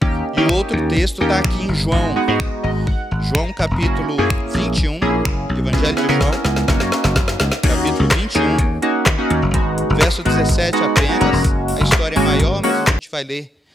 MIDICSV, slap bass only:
0, 0, Header, 1, 2, 480
1, 0, Start_track
1, 0, Key_signature, 5, "minor"
1, 0, Tempo, 476190
1, 17, Time_signature, 4, 2, 24, 8
1, 13094, End_track
2, 0, Start_track
2, 0, Title_t, "Slap bass"
2, 0, Program_c, 0, 36
2, 17, Note_on_c, 0, 39, 102
2, 207, Note_off_c, 0, 39, 0
2, 378, Note_on_c, 0, 51, 101
2, 567, Note_off_c, 0, 51, 0
2, 737, Note_on_c, 0, 39, 84
2, 1022, Note_off_c, 0, 39, 0
2, 1217, Note_on_c, 0, 39, 83
2, 1407, Note_off_c, 0, 39, 0
2, 1454, Note_on_c, 0, 34, 88
2, 1645, Note_off_c, 0, 34, 0
2, 1697, Note_on_c, 0, 31, 92
2, 1886, Note_off_c, 0, 31, 0
2, 1937, Note_on_c, 0, 32, 97
2, 2127, Note_off_c, 0, 32, 0
2, 2298, Note_on_c, 0, 44, 93
2, 2487, Note_off_c, 0, 44, 0
2, 2658, Note_on_c, 0, 32, 83
2, 2942, Note_off_c, 0, 32, 0
2, 3137, Note_on_c, 0, 32, 88
2, 3327, Note_off_c, 0, 32, 0
2, 3375, Note_on_c, 0, 44, 99
2, 3470, Note_off_c, 0, 44, 0
2, 3617, Note_on_c, 0, 32, 81
2, 3712, Note_off_c, 0, 32, 0
2, 3736, Note_on_c, 0, 28, 77
2, 3831, Note_off_c, 0, 28, 0
2, 3857, Note_on_c, 0, 30, 113
2, 4047, Note_off_c, 0, 30, 0
2, 4217, Note_on_c, 0, 42, 94
2, 4406, Note_off_c, 0, 42, 0
2, 4577, Note_on_c, 0, 34, 81
2, 4862, Note_off_c, 0, 34, 0
2, 5056, Note_on_c, 0, 34, 93
2, 5246, Note_off_c, 0, 34, 0
2, 5295, Note_on_c, 0, 30, 85
2, 5485, Note_off_c, 0, 30, 0
2, 5536, Note_on_c, 0, 35, 91
2, 5726, Note_off_c, 0, 35, 0
2, 5777, Note_on_c, 0, 37, 103
2, 5967, Note_off_c, 0, 37, 0
2, 6137, Note_on_c, 0, 49, 87
2, 6327, Note_off_c, 0, 49, 0
2, 6497, Note_on_c, 0, 37, 86
2, 6687, Note_off_c, 0, 37, 0
2, 6734, Note_on_c, 0, 30, 95
2, 6830, Note_off_c, 0, 30, 0
2, 6857, Note_on_c, 0, 42, 84
2, 6952, Note_off_c, 0, 42, 0
2, 7096, Note_on_c, 0, 30, 89
2, 7191, Note_off_c, 0, 30, 0
2, 7214, Note_on_c, 0, 30, 89
2, 7405, Note_off_c, 0, 30, 0
2, 7457, Note_on_c, 0, 37, 90
2, 7552, Note_off_c, 0, 37, 0
2, 7696, Note_on_c, 0, 39, 105
2, 7981, Note_off_c, 0, 39, 0
2, 8058, Note_on_c, 0, 37, 84
2, 8153, Note_off_c, 0, 37, 0
2, 8418, Note_on_c, 0, 39, 90
2, 8607, Note_off_c, 0, 39, 0
2, 8653, Note_on_c, 0, 39, 93
2, 8845, Note_off_c, 0, 39, 0
2, 9134, Note_on_c, 0, 51, 99
2, 9230, Note_off_c, 0, 51, 0
2, 9376, Note_on_c, 0, 39, 94
2, 9471, Note_off_c, 0, 39, 0
2, 9497, Note_on_c, 0, 30, 89
2, 9592, Note_off_c, 0, 30, 0
2, 9617, Note_on_c, 0, 32, 106
2, 9902, Note_off_c, 0, 32, 0
2, 9978, Note_on_c, 0, 30, 84
2, 10072, Note_off_c, 0, 30, 0
2, 10337, Note_on_c, 0, 32, 88
2, 10527, Note_off_c, 0, 32, 0
2, 11054, Note_on_c, 0, 44, 95
2, 11150, Note_off_c, 0, 44, 0
2, 11297, Note_on_c, 0, 30, 94
2, 11392, Note_off_c, 0, 30, 0
2, 11417, Note_on_c, 0, 28, 93
2, 11512, Note_off_c, 0, 28, 0
2, 11537, Note_on_c, 0, 30, 105
2, 11822, Note_off_c, 0, 30, 0
2, 11898, Note_on_c, 0, 30, 85
2, 11992, Note_off_c, 0, 30, 0
2, 12258, Note_on_c, 0, 32, 93
2, 12447, Note_off_c, 0, 32, 0
2, 12495, Note_on_c, 0, 32, 90
2, 12685, Note_off_c, 0, 32, 0
2, 12975, Note_on_c, 0, 42, 107
2, 13071, Note_off_c, 0, 42, 0
2, 13094, End_track
0, 0, End_of_file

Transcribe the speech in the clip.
e o outro texto está aqui em João, João capítulo 21, Evangelho de João, capítulo 21, verso 17 apenas. A história é maior, mas a gente vai ler